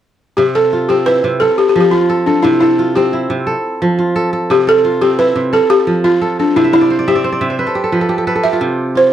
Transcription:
0.37 C3 G4
0.55 A4
0.73 F4
0.89 C4 G4
1.06 E4 B4
1.24 C3
1.40 A4
1.58 G4
1.69 G4
1.76 F3
1.81 G4
1.85 G4
1.91 F4
2.09 A4
2.26 D4 A4
2.43 C3 E4
2.61 E4 A4
2.79 F4
2.95 C4 G4
3.13 E4
3.30 C3
3.47 A4
3.82 F3
3.99 F4
4.16 A4
4.33 A4
4.50 C3 G4
4.67 A4
4.85 F4
5.01 C4 G4
5.19 E4 B4
5.36 C3
5.53 A4
5.70 G4
5.87 F3
6.04 F4
6.21 A4
6.39 D4 A4
6.56 C3 E4
6.64 E5
6.73 E4 F5
6.81 D5
6.90 C5
6.99 D5
7.08 C4 G4 E5
7.15 D5
7.24 C5
7.32 D5
7.41 C3 E5
7.50 C5
7.59 B4
7.67 A4
7.75 G4
7.84 A4
7.92 F3 B4
8.01 A4
8.09 G4
8.18 A4
8.27 A4 B4
8.36 A4
8.44 G4 E5
8.53 F4
8.61 C3
8.95 F4 C5

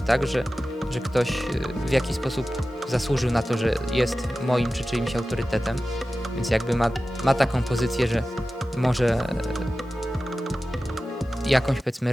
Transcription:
Already playing: A#1 F#3 D#4 F4 A#4 F5
0.11 closed hi-hat
0.22 percussion blips
0.34 cross-stick, closed hi-hat
0.46 kick, closed hi-hat, percussion blips
0.52 percussion blips
0.58 C#2, closed hi-hat, percussion blips
0.64 percussion blips
0.81 F#1, percussion blips
0.93 closed hi-hat
1.05 kick, closed hi-hat, percussion blips
1.17 closed hi-hat
1.21 closed hi-hat
1.25 F#1, cross-stick, closed hi-hat
1.29 cross-stick, closed hi-hat
1.33 cross-stick, closed hi-hat
1.37 cross-stick, closed hi-hat
1.41 cross-stick, closed hi-hat, percussion blips
1.44 cross-stick
1.46 cross-stick
1.49 F1 F3 A4, kick, cross-stick, closed hi-hat
1.64 percussion blips
1.76 A1
1.88 closed hi-hat
1.91 closed hi-hat
1.94 closed hi-hat
1.97 closed hi-hat
2.00 closed hi-hat, percussion blips
2.06 closed hi-hat
2.11 kick
2.23 cross-stick, closed hi-hat, percussion blips
2.27 closed hi-hat
2.31 closed hi-hat
2.35 closed hi-hat
2.47 closed hi-hat
2.55 kick, closed hi-hat, percussion blips
2.63 closed hi-hat
2.82 closed hi-hat, percussion blips
2.94 F1, closed hi-hat
3.06 closed hi-hat
3.18 kick, cross-stick, percussion blips
3.22 kick
3.26 kick
3.29 kick, closed hi-hat
3.33 kick
3.37 kick, closed hi-hat
3.41 A#3 G#4 C#5, closed hi-hat
3.45 closed hi-hat
3.47 closed hi-hat
3.53 closed hi-hat, percussion blips
3.59 closed hi-hat
3.65 A#1, kick
3.77 closed hi-hat, percussion blips
3.89 closed hi-hat
4.00 percussion blips
4.12 cross-stick, closed hi-hat
4.18 cross-stick
4.24 kick, cross-stick, closed hi-hat
4.30 cross-stick
4.36 closed hi-hat, percussion blips
4.59 F1
4.65 percussion blips
4.71 kick, closed hi-hat
4.83 closed hi-hat
4.95 closed hi-hat, percussion blips
5.07 F1, cross-stick
5.19 closed hi-hat, percussion blips
5.30 F#1 F#3 F4 A#4, closed hi-hat
5.42 kick, percussion blips
5.54 A#1
5.66 closed hi-hat, percussion blips
5.78 closed hi-hat
6.01 cross-stick, closed hi-hat, percussion blips
6.13 closed hi-hat
6.25 closed hi-hat, percussion blips
6.48 kick
6.60 closed hi-hat, percussion blips
6.72 F#1, closed hi-hat
6.84 closed hi-hat, percussion blips
6.96 kick, cross-stick
7.07 closed hi-hat
7.15 closed hi-hat
7.19 closed hi-hat, percussion blips
7.23 closed hi-hat
7.43 A#1, percussion blips
7.55 kick
7.67 closed hi-hat
7.78 percussion blips
7.90 closed hi-hat
8.02 kick, cross-stick, closed hi-hat, percussion blips
8.04 closed hi-hat
8.07 closed hi-hat
8.09 closed hi-hat
8.11 C#2, closed hi-hat
8.14 closed hi-hat
8.37 F#1, percussion blips
8.49 closed hi-hat
8.61 kick, closed hi-hat, percussion blips
8.73 closed hi-hat
8.85 F#1, cross-stick
8.97 closed hi-hat, percussion blips
9.08 F1 F3 D#4 A4, kick, closed hi-hat
9.20 percussion blips
9.32 A1
9.44 closed hi-hat
9.56 closed hi-hat, percussion blips
9.67 kick
9.79 cross-stick, closed hi-hat, percussion blips
9.91 closed hi-hat
10.03 closed hi-hat
10.15 kick, percussion blips
10.21 percussion blips
10.26 percussion blips
10.32 percussion blips
10.38 closed hi-hat, percussion blips
10.46 F1, closed hi-hat, percussion blips
10.54 percussion blips
10.62 closed hi-hat
10.74 kick, cross-stick, percussion blips
10.78 kick
10.81 kick, percussion blips
10.85 kick, closed hi-hat
10.89 kick, percussion blips
10.93 C#5, kick
10.97 A#3 G#4, closed hi-hat, percussion blips
11.21 A#1, kick, closed hi-hat
11.33 closed hi-hat, percussion blips
11.37 closed hi-hat
11.41 closed hi-hat
11.45 closed hi-hat
11.48 closed hi-hat
11.52 closed hi-hat, percussion blips
11.68 cross-stick, closed hi-hat

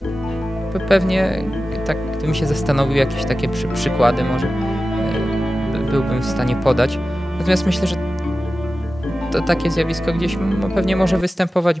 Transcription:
0.03 A1 A2 E3 A3 B3 E4 A4
0.23 A5
0.31 A4
0.42 A3 A5
0.56 E5
0.61 C5
0.79 E3 A4
0.98 E5
1.07 C4
1.18 D3
1.31 A4
1.53 E3 A4
1.72 E5
1.79 A4
1.89 C5
2.04 C4 E5
2.26 A2 F3 F4 F5
2.45 F5
2.52 A4
2.62 D3 F5
2.75 F5
2.81 A4
2.98 E3 F4 A4
3.16 C5
3.23 C4
3.36 F3
3.48 A4
3.70 A3 D4 F4
3.88 C5
3.95 A4
4.06 C4 A4
4.20 C4
4.24 C5
4.42 A1 A2 G3 A3 E4 G4 A4 C#5
4.62 G5
4.67 G4
4.78 A3 G5
4.92 E5
4.97 C#5
5.14 G4 A4
5.33 E5
5.40 C#4
5.65 G4
5.88 E3 A3 C#4 A4
6.08 E5
6.16 G4
6.27 G3 C#5
6.41 C#4
6.47 E5
6.66 D2 F3 D4 F4 D5
6.87 D5
6.95 F4
7.06 D5
7.21 D5
7.26 F4
7.46 D4 F4
7.65 A4
7.73 A3
8.00 F4
8.24 A2 D4
8.45 A4
8.52 F4
8.64 F4
8.80 A3 A4
9.03 A1 E3 A3 C4 E4 A4
9.21 A5
9.30 E4
9.40 D3 A5
9.55 C5
9.76 E3 B3 A4
9.81 E4
9.95 E5
10.04 A3
10.17 G3
10.30 E4
10.52 E2 A3 A4
10.70 E5
10.80 E4
10.89 E3 C5
11.04 A3 E5

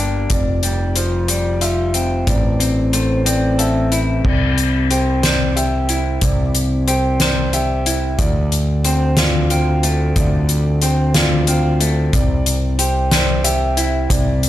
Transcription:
Already playing: G1 G3 A#3 D4 G4 F5
0.30 F1 F2 D5, kick, closed hi-hat
0.63 G3, closed hi-hat
0.96 F3 C5, closed hi-hat
1.28 G3 D5, closed hi-hat
1.61 F4 E5, closed hi-hat
1.94 C4, closed hi-hat
2.27 A1 A2 D5, kick, closed hi-hat
2.60 C4, closed hi-hat
2.93 A3 C5, closed hi-hat
3.26 C4 D5, closed hi-hat
3.59 A4 E5, closed hi-hat
3.92 E4, closed hi-hat
4.24 C2 C3 D5, kick, crash
4.58 closed hi-hat
4.91 G4 C5, closed hi-hat
5.23 C5 D5, snare, closed hi-hat
5.56 G4 E5, closed hi-hat
5.89 E4, closed hi-hat
6.21 C2 C3 D5, kick, closed hi-hat
6.55 closed hi-hat
6.88 G4 C5, closed hi-hat
7.20 C5 D5, snare, closed hi-hat
7.53 G4 E5, closed hi-hat
7.86 E4, closed hi-hat
8.19 D2 D5, kick, closed hi-hat
8.52 closed hi-hat
8.85 C4 C5, closed hi-hat
9.17 F4 D5, snare, closed hi-hat
9.50 C4 F5, closed hi-hat
9.83 A3, closed hi-hat
10.16 D2 D5, kick, closed hi-hat
10.49 closed hi-hat
10.82 C4 C5, closed hi-hat
11.14 F4 D5, snare, closed hi-hat
11.47 C4 F5, closed hi-hat
11.81 A3, closed hi-hat
12.13 C2 C3 D5, kick, closed hi-hat
12.46 closed hi-hat
12.79 G4 C5, closed hi-hat
13.11 C5 D5, snare, closed hi-hat
13.44 G4 E5, closed hi-hat
13.77 E4, closed hi-hat
14.10 C2 C3 D5, kick, closed hi-hat
14.43 closed hi-hat

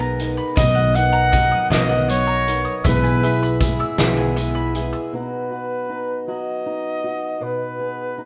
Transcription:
Already playing: B1 G#3 B3 D#4 A#4 B4 G#5
0.00 A#5
0.19 G#3 B3 D#4 A#4, closed hi-hat
0.37 B5
0.56 B1 B2 D#3 F#3 B3 D#4 A#4 D#5, kick, closed hi-hat, tambourine
0.75 F#5
0.94 F#3 B3 D#4 A#4 D#5 F#5, closed hi-hat
1.13 A#5
1.32 F#3 B3 D#4 A#4 D#5, kick, closed hi-hat, tambourine
1.52 D#6
1.70 B1 B2 D#3 F#3 B3 D#4 A#4 D#5, snare, closed hi-hat
1.89 F#5
2.08 F#3 B3 D#4 A#4 C#5 D#5, closed hi-hat, tambourine
2.27 A#5
2.48 F#3 B3 D#4 A#4, closed hi-hat
2.65 D#6
2.77 C#5
2.84 B1 B2 E3 G#3 B3 E4 G#4 B4 E5, kick, closed hi-hat, tambourine
3.04 G#5, tambourine
3.23 G#3 B3 E4 G#4 E5, closed hi-hat, tambourine
3.43 B5, tambourine
3.60 G#3 B3 E4 G#4 E5, kick, closed hi-hat, tambourine
3.80 E6
3.98 B1 B2 E3 G#3 B3 E4 G#4 E5, snare, closed hi-hat
4.17 G#5
4.36 G#3 B3 E4 G#4 E5, closed hi-hat, tambourine
4.55 B5
4.75 G#3 B3 E4 G#4, closed hi-hat
4.93 E6
5.12 B2 F#3 B3 D#4 F#4 B4
5.51 F#4
5.89 D#4
6.28 F#3 F#4 D#5
6.66 D#4
7.04 F#4
7.41 B2 B3 B4
7.79 G#4
8.18 D#4

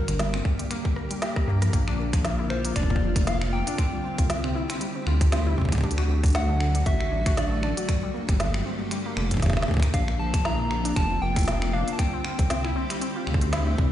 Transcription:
Already playing: D3 A#3 G4 A#4
0.08 G1 D3, finger snap, closed hi-hat
0.19 G3, snare, closed hi-hat
0.34 C4, finger snap
0.45 G2, kick
0.59 G3, closed hi-hat
0.71 A#3, finger snap, closed hi-hat
0.85 G3, kick
0.96 A#3, cross-stick
1.11 G3, closed hi-hat
1.22 G4, cross-stick, snare, closed hi-hat
1.36 G2, kick, cross-stick
1.48 G2 A#3
1.62 F3, cross-stick, closed hi-hat
1.73 A#1 D3 A#3 C4 F4, kick, closed hi-hat
1.88 D4, finger snap
1.99 A#3
2.13 F3, finger snap, kick, closed hi-hat
2.25 A#3, snare, closed hi-hat
2.39 E4
2.50 A#2 C5, finger snap
2.65 A#3, closed hi-hat
2.76 F1 D4 D5, finger snap, kick, closed hi-hat
2.83 kick
2.90 A#3, kick
2.96 kick
3.01 F1 F3
3.16 A#3, finger snap, kick, closed hi-hat
3.27 E4 F5, snare, closed hi-hat
3.42 A#2, finger snap
3.53 A#3 G5
3.67 D4, closed hi-hat
3.78 G3 C4 G4, finger snap, kick, closed hi-hat
3.93 G3
4.04 C4
4.18 C2 F4, kick, closed hi-hat
4.30 C3, snare, closed hi-hat
4.44 C4, finger snap
4.55 E4
4.70 C4, finger snap, closed hi-hat
4.81 G3, closed hi-hat
4.95 C4
5.07 D2 F4, finger snap
5.21 C3, kick, closed hi-hat
5.32 C4, finger snap, snare, closed hi-hat
5.47 E4
5.58 C2 C4, kick
5.62 kick
5.65 kick
5.69 G3, kick
5.72 finger snap, kick, closed hi-hat
5.75 kick
5.78 kick
5.81 D2 F#3 A3 D4 F#4, kick
5.84 kick
5.91 closed hi-hat
5.98 F#4, finger snap
6.09 D3
6.24 D4, kick, closed hi-hat
6.26 closed hi-hat
6.28 closed hi-hat
6.30 closed hi-hat
6.33 F#4 F#5, finger snap, snare, closed hi-hat
6.35 closed hi-hat
6.49 D4
6.60 A3, finger snap
6.75 D4, closed hi-hat
6.86 A1 F#4 E5, kick, closed hi-hat
7.00 D3, finger snap
7.12 A1 D4
7.26 F#4, finger snap, kick, closed hi-hat
7.37 D4 D5, snare, closed hi-hat
7.52 A3
7.63 D4 D5, finger snap
7.77 F#4, closed hi-hat
7.89 G2 A#3 G4, finger snap, kick, closed hi-hat
8.03 G3
8.14 A#3
8.29 G1 G3, finger snap, kick, closed hi-hat
8.40 D3, snare, closed hi-hat
8.54 G3, finger snap
8.66 C4
8.80 G2
8.91 G3, finger snap, closed hi-hat
9.06 A#3
9.17 F1 D3, finger snap
9.31 D3, kick, closed hi-hat
9.34 kick
9.37 kick
9.40 kick, snare, closed hi-hat
9.42 D3, kick
9.46 kick, snare
9.50 kick
9.53 A#3, finger snap, kick, snare
9.62 snare
9.68 D2 G4, kick
9.71 kick
9.74 kick
9.77 kick
9.80 A#3, finger snap, kick, closed hi-hat
9.94 A#1 C4 D4 F4 F5, kick, closed hi-hat
10.08 A#3, finger snap
10.19 F3 A5
10.34 A#3, finger snap, kick, closed hi-hat
10.45 E4 A#5, snare
10.59 A#2
10.71 A#3 A#5, finger snap
10.85 D4, closed hi-hat
10.96 F1 A#3 A5, finger snap, kick, closed hi-hat
11.11 F3
11.22 F1 A#3 G5
11.36 E4, finger snap, kick, closed hi-hat
11.39 closed hi-hat
11.41 closed hi-hat
11.43 closed hi-hat
11.45 A#2, snare, closed hi-hat
11.48 closed hi-hat
11.62 A#3, finger snap
11.73 D4 F5
11.88 A#3, closed hi-hat
11.93 A5
11.99 D3 G3 G4 G5, finger snap, kick, closed hi-hat
12.13 C4
12.25 F4, finger snap
12.39 C2 C3, kick, closed hi-hat
12.50 C4, snare, closed hi-hat
12.65 E4, finger snap
12.76 C4
12.90 G3, finger snap, closed hi-hat
13.01 C4, closed hi-hat
13.16 F4
13.27 D2 C3, finger snap
13.34 kick
13.41 C4, closed hi-hat
13.53 E4, finger snap, snare, closed hi-hat
13.67 C4
13.78 C2 G3, kick

